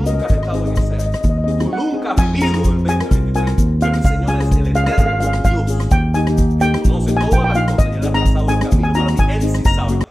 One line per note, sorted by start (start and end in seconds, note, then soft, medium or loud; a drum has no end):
0.00 0.20 C#2 medium
0.06 0.30 C#4 medium
0.06 0.30 F#4 medium
0.06 0.30 A#4 medium
0.06 0.13 D#5 medium
0.06 closed hi-hat medium
0.06 shaker medium
0.14 0.21 D#5 soft
0.19 0.28 D#5 medium
0.19 closed hi-hat medium
0.28 1.14 G#1 medium
0.28 0.36 D#5 soft
0.28 kick loud
0.28 closed hi-hat medium
0.28 shaker medium
0.38 0.44 D#5 medium
0.43 0.51 D#5 soft
0.43 cross-stick medium
0.52 0.61 C4 medium
0.52 0.61 D#4 medium
0.52 0.62 G#4 medium
0.52 0.59 D#5 medium
0.52 closed hi-hat medium
0.60 0.66 D#5 soft
0.65 1.15 C4 medium
0.65 1.15 D#4 medium
0.65 1.15 G#4 medium
0.65 0.74 D#5 soft
0.65 closed hi-hat medium
0.65 shaker soft
0.75 0.81 D#5 soft
0.75 kick medium
0.75 cross-stick medium
0.75 closed hi-hat medium
0.75 shaker medium
0.83 0.90 D#5 soft
0.91 0.98 D#5 soft
0.99 1.05 D#5 soft
0.99 closed hi-hat medium
0.99 shaker medium
1.06 1.13 D#5 soft
1.12 1.20 D#5 soft
1.12 cross-stick medium
1.12 closed hi-hat medium
1.12 shaker soft
1.21 1.66 D#2 medium
1.21 1.28 D#5 soft
1.21 kick medium
1.21 closed hi-hat medium
1.21 shaker medium
1.30 1.36 D#5 medium
1.38 1.43 D#5 soft
1.44 1.54 C4 medium
1.44 1.55 D#4 medium
1.44 1.55 G#4 medium
1.44 1.50 D#5 medium
1.44 closed hi-hat medium
1.51 1.58 D#5 soft
1.59 1.80 C4 medium
1.59 1.81 D#4 medium
1.59 1.81 G#4 medium
1.59 cross-stick medium
1.59 closed hi-hat medium
1.59 shaker soft
1.73 2.20 F#5 medium
1.92 2.17 C4 medium
1.92 2.17 D#4 medium
1.92 2.18 G#4 medium
2.17 3.01 F2 medium
2.17 2.42 G#5 medium
2.17 kick loud
2.17 crash loud
2.17 shaker medium
2.40 2.48 C4 medium
2.40 2.49 F4 medium
2.40 2.49 G#4 medium
2.40 2.90 A#5 medium
2.40 closed hi-hat medium
2.40 shaker medium
2.53 2.74 C4 medium
2.53 2.74 F4 medium
2.53 2.75 G#4 medium
2.53 cross-stick medium
2.53 closed hi-hat medium
2.53 shaker soft
2.64 kick medium
2.64 closed hi-hat medium
2.64 shaker medium
2.78 shaker soft
2.87 2.95 C4 medium
2.87 2.95 F4 medium
2.87 2.96 G#4 medium
2.87 3.34 G#5 medium
2.87 closed hi-hat medium
2.87 shaker medium
3.00 3.21 C4 medium
3.00 3.22 F4 medium
3.00 3.22 A#4 medium
3.00 cross-stick medium
3.00 closed hi-hat medium
3.11 3.53 C2 medium
3.11 kick loud
3.11 closed hi-hat medium
3.11 shaker medium
3.34 3.63 C4 medium
3.34 3.64 F4 medium
3.34 3.64 A#4 medium
3.34 3.83 G#5 medium
3.34 closed hi-hat medium
3.34 shaker medium
3.47 cross-stick medium
3.47 closed hi-hat medium
3.58 4.00 D#2 medium
3.58 kick medium
3.58 closed hi-hat medium
3.58 shaker medium
3.81 4.04 C4 medium
3.81 4.05 F4 medium
3.81 4.05 G#4 medium
3.81 4.04 F5 medium
3.81 closed hi-hat medium
3.81 shaker medium
3.94 cross-stick medium
3.94 closed hi-hat medium
3.94 shaker soft
4.04 4.88 C#2 loud
4.04 4.29 F5 medium
4.04 kick loud
4.04 closed hi-hat medium
4.04 shaker medium
4.27 4.35 C#4 medium
4.27 4.36 F4 medium
4.27 4.36 G#4 medium
4.27 4.76 G#5 medium
4.27 closed hi-hat medium
4.27 shaker medium
4.40 4.61 C#4 medium
4.40 4.62 F4 medium
4.40 4.62 G#4 medium
4.40 cross-stick medium
4.40 closed hi-hat medium
4.40 shaker soft
4.51 kick medium
4.51 closed hi-hat medium
4.51 shaker medium
4.64 shaker soft
4.74 4.82 C#4 medium
4.74 4.82 F4 medium
4.74 4.83 G#4 medium
4.74 4.83 F5 medium
4.74 closed hi-hat medium
4.74 shaker medium
4.84 5.08 C#4 medium
4.84 4.90 F5 medium
4.84 cross-stick medium
4.84 closed hi-hat medium
4.88 5.09 F4 medium
4.88 5.09 A#4 medium
4.88 4.98 F5 medium
4.97 5.40 G#1 medium
4.97 5.05 F5 medium
4.97 kick loud
4.97 closed hi-hat medium
4.97 shaker medium
5.06 5.12 F5 medium
5.13 5.19 F5 medium
5.20 5.50 C#4 medium
5.20 5.50 F4 medium
5.20 5.51 G#4 medium
5.20 5.26 F5 medium
5.20 closed hi-hat medium
5.20 shaker medium
5.27 5.35 F5 medium
5.33 cross-stick medium
5.33 closed hi-hat medium
5.44 5.86 G#1 medium
5.44 5.93 F5 medium
5.44 kick medium
5.44 closed hi-hat medium
5.44 shaker medium
5.67 5.91 C#4 medium
5.67 5.92 F4 medium
5.67 5.92 G#4 medium
5.67 closed hi-hat medium
5.67 shaker medium
5.80 cross-stick medium
5.80 closed hi-hat medium
5.80 shaker soft
5.91 6.75 D#2 loud
5.91 6.16 G5 loud
5.91 kick loud
5.91 closed hi-hat medium
5.91 shaker loud
6.14 6.23 A#3 medium
6.14 6.23 D#4 medium
6.14 6.24 G4 medium
6.14 6.63 G#5 medium
6.14 closed hi-hat medium
6.14 shaker medium
6.27 6.49 A#3 medium
6.27 6.49 D#4 medium
6.27 6.50 G4 medium
6.27 cross-stick medium
6.27 closed hi-hat medium
6.27 shaker soft
6.38 kick medium
6.38 closed hi-hat medium
6.38 shaker medium
6.50 shaker soft
6.61 6.69 A#3 medium
6.61 6.69 D#4 medium
6.61 6.70 G4 medium
6.61 7.05 G5 loud
6.61 closed hi-hat medium
6.61 shaker medium
6.73 6.95 A#3 medium
6.73 6.95 D#4 medium
6.73 6.96 G4 medium
6.73 cross-stick medium
6.73 closed hi-hat medium
6.84 7.27 A#1 medium
6.84 kick loud
6.84 closed hi-hat medium
6.84 shaker medium
7.07 7.36 A#3 medium
7.07 7.37 D#4 medium
7.07 7.37 G4 medium
7.07 closed hi-hat medium
7.07 shaker medium
7.17 7.33 G#5 loud
7.17 cross-stick medium
7.17 closed hi-hat medium
7.31 7.73 A#1 medium
7.31 7.38 G5 medium
7.31 kick medium
7.31 closed hi-hat medium
7.31 shaker medium
7.44 7.56 G5 medium
7.54 7.78 A#3 medium
7.54 7.79 D#4 medium
7.54 7.79 F4 medium
7.54 7.79 F5 medium
7.54 closed hi-hat medium
7.54 shaker medium
7.68 cross-stick medium
7.68 closed hi-hat medium
7.68 shaker soft
7.78 8.62 G#1 loud
7.78 8.16 D#5 loud
7.78 kick loud
7.78 closed hi-hat medium
7.78 shaker medium
7.92 shaker soft
8.02 8.09 C4 medium
8.02 8.10 D#4 medium
8.02 8.10 G#4 medium
8.02 closed hi-hat medium
8.02 shaker medium
8.14 8.35 C4 medium
8.14 8.36 D#4 medium
8.14 8.36 G#4 medium
8.14 8.50 A#5 loud
8.14 cross-stick medium
8.14 closed hi-hat medium
8.14 shaker soft
8.25 kick medium
8.25 closed hi-hat medium
8.25 shaker medium
8.39 shaker soft
8.48 8.56 C4 medium
8.48 8.56 D#4 medium
8.48 8.57 G#4 medium
8.48 8.82 G#5 loud
8.48 closed hi-hat loud
8.48 shaker medium
8.61 8.82 C4 medium
8.61 8.82 D#4 medium
8.61 8.83 G#4 medium
8.61 cross-stick medium
8.61 closed hi-hat medium
8.61 shaker soft
8.71 9.14 D#2 medium
8.71 kick loud
8.71 closed hi-hat medium
8.71 shaker medium
8.83 8.95 G#5 medium
8.83 shaker soft
8.94 9.23 C4 medium
8.94 9.24 D#4 medium
8.94 9.24 F#4 medium
8.94 9.19 A#5 medium
8.94 closed hi-hat medium
8.94 shaker medium
9.08 cross-stick medium
9.08 closed hi-hat medium
9.08 shaker soft
9.17 9.60 G#1 medium
9.17 9.52 G#5 loud
9.17 kick medium
9.17 closed hi-hat medium
9.17 shaker medium
9.31 shaker soft
9.41 9.65 C4 medium
9.41 9.66 D#4 medium
9.41 9.66 G#4 medium
9.41 closed hi-hat medium
9.41 shaker medium
9.54 cross-stick medium
9.54 closed hi-hat medium
9.54 shaker soft
9.65 10.04 F#1 medium
9.65 10.04 A#5 loud
9.65 kick loud
9.65 closed hi-hat medium
9.65 shaker medium
9.88 9.96 A#3 medium
9.88 9.97 C#4 medium
9.88 9.97 F#4 medium
9.88 closed hi-hat medium
9.88 shaker medium
10.01 cross-stick medium
10.01 closed hi-hat medium